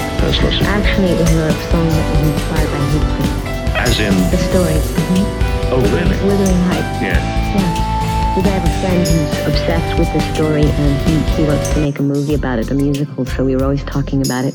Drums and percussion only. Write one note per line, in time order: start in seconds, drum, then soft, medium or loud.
0.08 floor tom medium
0.19 kick loud
0.19 crash loud
0.19 tambourine soft
0.31 tambourine soft
0.41 kick medium
0.41 tambourine medium
0.62 snare loud
0.62 open hi-hat medium
0.62 tambourine medium
0.84 kick medium
0.84 tambourine medium
1.06 open hi-hat medium
1.06 tambourine soft
1.17 tambourine medium
1.28 kick medium
1.28 tambourine soft
1.39 tambourine soft
1.50 snare loud
1.50 open hi-hat medium
1.50 tambourine loud
1.62 tambourine soft
1.71 kick loud
1.71 tambourine medium
1.93 open hi-hat medium
1.93 tambourine soft
2.06 tambourine soft
2.15 kick medium
2.15 tambourine medium
2.27 tambourine soft
2.37 snare loud
2.37 open hi-hat medium
2.37 tambourine loud
2.48 tambourine soft
2.58 kick medium
2.58 tambourine medium
2.80 open hi-hat medium
2.80 tambourine soft
2.91 tambourine medium
3.02 kick medium
3.02 tambourine soft
3.24 snare loud
3.24 open hi-hat medium
3.24 tambourine medium
3.35 tambourine soft
3.46 tambourine medium
3.56 tambourine soft
3.67 kick loud
3.67 open hi-hat medium
3.67 tambourine soft
3.79 tambourine soft
3.89 kick medium
3.89 tambourine medium
4.10 snare loud
4.10 open hi-hat medium
4.10 tambourine loud
4.32 kick medium
4.32 tambourine medium
4.54 open hi-hat medium
4.54 tambourine soft
4.65 tambourine medium
4.76 kick medium
4.76 tambourine soft
4.87 tambourine soft
4.97 snare loud
4.97 open hi-hat medium
4.97 tambourine medium
5.10 tambourine soft
5.19 tambourine medium
5.30 tambourine soft
5.41 kick loud
5.41 open hi-hat medium
5.41 tambourine soft
5.53 tambourine soft
5.63 kick medium
5.63 tambourine medium
5.84 snare loud
5.84 open hi-hat medium
5.84 tambourine medium
5.95 tambourine soft
6.05 kick medium
6.05 tambourine medium
6.17 tambourine soft
6.28 open hi-hat medium
6.28 tambourine soft
6.39 tambourine medium
6.50 kick medium
6.61 tambourine soft
6.71 snare loud
6.71 open hi-hat medium
6.71 tambourine medium
6.83 tambourine soft
6.94 tambourine medium
7.05 tambourine soft
7.14 kick loud
7.14 tambourine soft
7.14 crash loud
7.26 tambourine soft
7.36 kick medium
7.36 tambourine medium
7.47 tambourine soft
7.58 snare loud
7.58 open hi-hat medium
7.58 tambourine medium
7.69 tambourine soft
7.79 kick medium
7.79 tambourine medium
8.01 open hi-hat medium
8.01 tambourine soft
8.12 tambourine medium
8.23 kick medium
8.23 tambourine soft
8.34 tambourine soft
8.44 snare loud
8.44 open hi-hat medium
8.44 tambourine medium
8.56 tambourine soft
8.66 kick loud
8.66 tambourine medium
8.66 crash loud
8.89 tambourine soft
9.00 tambourine soft
9.10 kick medium
9.10 tambourine medium
9.21 tambourine soft
9.31 snare loud
9.31 open hi-hat medium
9.31 tambourine loud
9.53 kick medium
9.53 tambourine medium
9.75 open hi-hat medium
9.75 tambourine soft
9.87 tambourine medium
9.97 kick medium
9.97 tambourine soft
10.09 tambourine soft
10.19 snare loud
10.19 open hi-hat medium
10.19 tambourine loud
10.31 tambourine soft
10.43 tambourine medium
10.53 tambourine soft
10.63 kick loud
10.63 open hi-hat medium
10.63 tambourine soft
10.76 tambourine soft
10.84 kick medium
10.84 tambourine medium
10.97 tambourine soft
11.06 snare loud
11.06 open hi-hat medium
11.06 tambourine loud
11.18 tambourine soft
11.28 kick medium
11.28 tambourine medium
11.50 open hi-hat medium
11.50 tambourine soft
11.62 tambourine medium
11.71 kick medium
11.71 tambourine soft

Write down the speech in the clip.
personal security. Actually, it was a song that was inspired by Heathcliff. As in, The story. hmm oh, Wuthering, really? Wuthering Heights. Yeah. Yeah. Because I have a friend who's obsessed with this story and he, he wants to make a movie about it, a musical, so we were always talking about it.